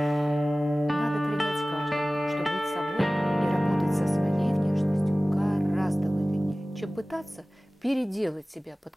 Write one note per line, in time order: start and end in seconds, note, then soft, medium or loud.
0.00 2.46 D3 soft
0.00 0.88 D4 soft
0.00 1.39 A4 soft
0.90 1.91 D4 soft
1.40 2.45 A4 soft
1.92 3.01 D4 soft
2.46 3.01 A4 soft
2.99 6.49 G2 soft
2.99 6.50 D3 soft
2.99 6.51 F3 soft
2.99 6.52 A#3 soft
2.99 6.53 D4 soft
3.03 6.53 A#4 soft